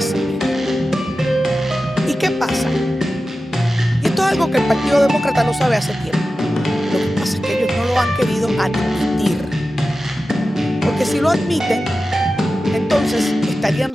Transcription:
Already playing: nylon-string guitar G3 A#3 D4 G4, cuban tres A#4
0.13 upright bass D2, nylon-string guitar G3 A#3 D4 G4, short guiro, maracas
0.39 upright bass D#2, nylon-string guitar D#3 G3 C4 G4, high bongo, high conga, long guiro, claves, maracas
0.66 nylon-string guitar G3 C4 G4, high bongo, high conga, maracas
0.79 upright bass D#2
0.93 cuban tres D5, high bongo, high conga, short guiro, maracas
1.06 upright bass D#2
1.18 cuban tres C5, high bongo, high conga, low conga, short guiro, claves, maracas
1.44 upright bass C2, muted nylon-string guitar stroke, high bongo, high conga, long guiro, maracas
1.71 cuban tres D#5, high bongo, high conga, maracas
1.83 upright bass D#2
1.96 nylon-string guitar D#3 G3 C4 G4, high bongo, low bongo, high conga, short guiro, claves, maracas
2.22 upright bass D#2, nylon-string guitar G3 C4 G4, short guiro, maracas
2.48 upright bass D#2, nylon-string guitar D#3 A#3 C4 G4, high bongo, high conga, long guiro, maracas
2.74 nylon-string guitar A#3 C4 G4, high bongo, high conga, maracas
2.88 upright bass D#2
3.01 high bongo, high conga, short guiro, claves, maracas
3.14 upright bass D#2
3.27 high bongo, high conga, short guiro, maracas
3.53 upright bass A#1, muted nylon-string guitar stroke, high bongo, high conga, long guiro, maracas
3.79 high bongo, high conga, claves, maracas
3.92 upright bass D#2
4.05 nylon-string guitar D#3 A#3 C4 G4, high bongo, low bongo, high conga, short guiro, maracas
4.31 upright bass D#2, nylon-string guitar A#3 C4 G4, high conga, short guiro, maracas
4.56 upright bass D2, nylon-string guitar D3 A3 D4 F#4, cuban tres A4, high bongo, long guiro, claves, maracas
4.75 cuban tres D5
4.83 nylon-string guitar A3 D4 F#4, high bongo, high conga, maracas
4.92 cuban tres F#5
4.96 upright bass D2
5.09 cuban tres A5, high bongo, high conga, short guiro, maracas
5.22 upright bass D2
5.35 cuban tres F#5, high bongo, high conga, low conga, short guiro, claves, maracas
5.61 upright bass C2, muted nylon-string guitar stroke, high bongo, high conga, low conga, long guiro, maracas
5.87 high bongo, high conga, maracas
6.00 upright bass D2
6.13 nylon-string guitar D3 A3 D4 F#4, high bongo, low bongo, high conga, short guiro, claves, maracas
6.38 upright bass A1, nylon-string guitar A3 D4 F#4, high bongo, short guiro, maracas
6.56 low bongo
6.64 upright bass G1, nylon-string guitar D3 G3 A#3 D4 A4, high bongo, long guiro, maracas
6.90 nylon-string guitar G3 A#3 D4 A4, high bongo, high conga, maracas
7.04 upright bass G1
7.17 high bongo, high conga, short guiro, claves, maracas
7.30 upright bass G1
7.43 cuban tres C5, high bongo, high conga, short guiro, maracas
7.69 upright bass F#1, muted nylon-string guitar stroke, high bongo, high conga, long guiro, maracas
7.96 cuban tres D5, high bongo, high conga, claves, maracas
8.09 upright bass G1
8.21 nylon-string guitar G3 A#3 D4 A4, high bongo, low bongo, high conga, short guiro, maracas
8.48 upright bass C2, nylon-string guitar G3 A#3 D4 A4, high conga, short guiro, maracas
8.73 upright bass D2, nylon-string guitar D3 A3 D4 F#4, high bongo, high conga, long guiro, claves, maracas
9.00 nylon-string guitar A3 D4 F#4, high bongo, high conga, maracas
9.13 upright bass D2
9.26 high bongo, high conga, short guiro, maracas
9.39 upright bass D2
9.52 high bongo, high conga, low conga, short guiro, claves, maracas
9.77 upright bass C2, muted nylon-string guitar stroke, high bongo, high conga, low conga, long guiro, maracas
10.04 high bongo, high conga, maracas
10.17 upright bass D2
10.29 nylon-string guitar D3 A3 D4 F#4, high bongo, low bongo, high conga, short guiro, claves, maracas
10.55 upright bass G#1, nylon-string guitar A3 D4 F#4, short guiro, maracas
10.81 upright bass G1, nylon-string guitar D3 G3 A#3 D4 A4, high bongo, high conga, long guiro, maracas
11.07 nylon-string guitar G3 A#3 D4 A4, high bongo, high conga, maracas
11.21 upright bass G1
11.34 high bongo, high conga, short guiro, claves, maracas
11.47 upright bass G1
11.60 cuban tres F#5, high bongo, high conga, short guiro, maracas
11.86 upright bass F#1, muted nylon-string guitar stroke, high bongo, high conga, long guiro, maracas
12.12 cuban tres G5, high bongo, high conga, claves, maracas
12.25 upright bass G1
12.38 nylon-string guitar G3 A#3 D4 A4, high bongo, low bongo, high conga, short guiro, maracas
12.64 upright bass G1, nylon-string guitar G3 A#3 D4 A4, high conga, short guiro, maracas
12.90 upright bass D2, nylon-string guitar D3 A3 D4 F#4, high bongo, high conga, long guiro, claves, maracas
13.17 nylon-string guitar A3 D4 F#4, high bongo, high conga, maracas
13.30 upright bass D2
13.42 high bongo, high conga, short guiro, maracas
13.56 upright bass D2
13.69 high bongo, high conga, low conga, short guiro, claves, maracas

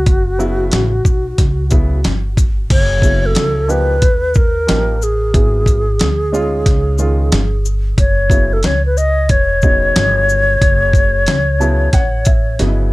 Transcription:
Already playing: alto flute F#4
0.06 upright bass F#1, kick, closed hi-hat
0.39 upright piano C#3 F#3 B3 E4, shaker
0.71 upright bass A1, snare, closed hi-hat
1.05 upright bass B1, kick, shaker
1.38 upright bass C#2, kick, snare, closed hi-hat
1.70 upright piano C#3 F#3 B3 E4, kick, closed hi-hat, shaker
2.04 upright bass G1, snare, closed hi-hat
2.37 kick, closed hi-hat, shaker
2.70 upright bass F#1, alto flute C#5, kick, closed hi-hat, crash
3.02 upright piano C#3 F#3 B3 E4, kick, closed hi-hat, shaker
3.26 alto flute A4
3.35 upright bass C#2, snare, closed hi-hat
3.68 upright piano F3 A#3 D#4 G4, alto flute B4, shaker
4.02 upright bass D#2, kick, closed hi-hat
4.34 alto flute A#4, kick, shaker
4.67 upright bass A1, upright piano F3 A#3 D#4 G4, snare, closed hi-hat
5.02 alto flute G#4, shaker
5.33 upright bass G#1, upright piano F#3 B3 E4 G#4, kick, closed hi-hat
5.66 kick, closed hi-hat, shaker
5.99 upright bass D2, snare, closed hi-hat
6.32 upright piano G#3 C#4 D#4 F4, shaker
6.66 upright bass C#2, kick, snare, closed hi-hat
6.98 upright piano D#3 G#3 C#4 F4, shaker
7.32 upright bass G1, snare, closed hi-hat
7.65 shaker
7.98 upright bass F#1, alto flute C#5, kick, closed hi-hat
8.30 upright piano C#3 F#3 B3 E4, kick, closed hi-hat, shaker
8.53 alto flute A4
8.63 upright bass C#2, alto flute C#5, snare, closed hi-hat
8.86 alto flute B4
8.97 alto flute D#5, shaker
9.29 upright bass E1, alto flute C#5, kick, closed hi-hat
9.62 upright piano C#3 F#3 B3 D#4, kick, shaker
9.96 upright bass G1, snare, closed hi-hat
10.29 shaker
10.62 upright bass F#1, kick, closed hi-hat
10.93 kick, closed hi-hat, shaker
11.26 upright bass C#2, snare, closed hi-hat
11.60 upright piano C#3 F#3 B3 E4 A5, shaker
11.93 upright bass A1, upright piano F#5, kick, snare, closed hi-hat
12.25 upright piano E5, kick, closed hi-hat, shaker
12.59 upright bass G1, upright piano C#3 F#3 B3 D#4 D#5, snare, closed hi-hat
12.67 upright piano E4

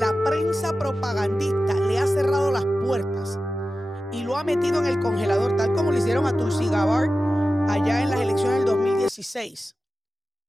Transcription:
Already playing: synth drone G2, alto flute A4, crotales D7
1.10 alto flute G4
4.45 alto flute F4
5.26 alto flute G4
5.77 alto flute F4
6.19 alto flute D#4
6.28 alto flute F4
6.35 alto flute D#4
6.46 alto flute F4
6.52 alto flute D#4
6.63 alto flute F4
6.69 alto flute D#4
7.06 alto flute D4
8.10 alto flute G4
8.16 alto flute A4
8.22 alto flute G4

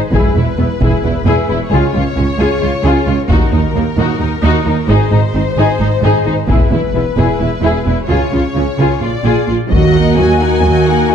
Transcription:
Already playing: violin section C5
0.12 double bass section E1, cello section E2, viola section E4, violin section G#4 B4, taiko
0.35 double bass section E1, cello section E2, violin section E4, viola section E4
0.58 double bass section E1, cello section E2, violin section B3, viola section E4
0.81 double bass section E1, cello section E2, viola section E4, violin section G#4, taiko
1.04 double bass section E1, cello section E2, viola section E4, violin section E4
1.26 double bass section E1, cello section E2, viola section E4, violin section G#4
1.49 double bass section E1, cello section E2, violin section E4, viola section E4
1.70 cello section C#2, double bass section C#2, viola section F4, violin section G#4 C#5
1.94 cello section C#2, double bass section C#2, violin section F4, viola section F4
2.16 cello section C#2, double bass section C#2, violin section C#4, viola section F4
2.39 cello section C#2, double bass section C#2, viola section F4, violin section G#4
2.61 cello section C#2, double bass section C#2, violin section F4, viola section F4
2.83 cello section C#2, double bass section C#2, viola section F4, violin section G#4
3.06 cello section C#2, double bass section C#2, violin section F4, viola section F4
3.28 cello section D#2, double bass section D#2, viola section D#4, violin section F#4 A#4, taiko
3.52 cello section D#2, double bass section D#2, violin section D#4, viola section D#4
3.74 double bass section D#2, cello section D#2, violin section A#3, viola section D#4
3.97 cello section D#2, double bass section D#2, viola section D#4, violin section F#4
4.20 cello section D#2, double bass section D#2, violin section D#4, viola section D#4
4.43 cello section D#2, double bass section D#2, viola section D#4, violin section F#4
4.65 cello section D#2, double bass section D#2, viola section D#4, violin section D#4
4.88 double bass section G#1, cello section G#2, viola section D#4, violin section G#4 C5
5.10 double bass section G#1, cello section G#2, violin section D#4, viola section D#4
5.33 double bass section G#1, cello section G#2, violin section C4, viola section D#4
5.57 double bass section G#1, cello section G#2, viola section D#4, violin section G#4
5.79 double bass section G#1, cello section G#2, violin section D#4, viola section D#4
6.02 double bass section G#1, cello section G#2, viola section D#4, violin section G#4
6.25 double bass section G#1, cello section G#2, violin section D#4, viola section D#4
6.48 double bass section E1, cello section E2, viola section E4, violin section G#4 B4, taiko
6.71 double bass section E1, cello section E2, violin section E4, viola section E4
6.94 double bass section E1, cello section E2, violin section B3, viola section E4
7.17 double bass section E1, cello section E2, viola section E4, violin section G#4
7.40 double bass section E1, cello section E2, viola section E4, violin section E4
7.62 double bass section E1, cello section E2, viola section E4, violin section G#4
7.86 double bass section E1, cello section E2, viola section E4, violin section E4
8.09 double bass section C#2, cello section C#3, viola section F4, violin section G#4 C#5
8.32 double bass section C#2, cello section C#3, viola section F4, violin section F4
8.55 double bass section C#2, cello section C#3, violin section C#4, viola section F4
8.79 double bass section C#2, cello section C#3, viola section F4, violin section G#4
9.01 double bass section A#1, cello section A#2, violin section F4 D5, viola section F4
9.24 double bass section A#1, cello section A#2, viola section F4, violin section G#4
9.47 double bass section A#1, cello section A#2, violin section F4, viola section F4
9.71 cello section D#2, double bass section D#2, viola section F#3 F#4, french horn section A#3 F#4, violin section F#4 D#5, taiko
9.93 viola section A#3 D#4, violin section A#4 F#5
10.17 cello section D#2, double bass section D#2, viola section F#3 F#4, violin section F#4 D#5 G#5
10.40 viola section A#3 D#4, violin section A#4 F#5
10.63 cello section D#2, double bass section D#2, viola section F#3 F#4, violin section F#4 D#5
10.86 viola section A#3 D#4, violin section A#4 F#5
11.09 viola section F#3 F#4, violin section F#4 D#5

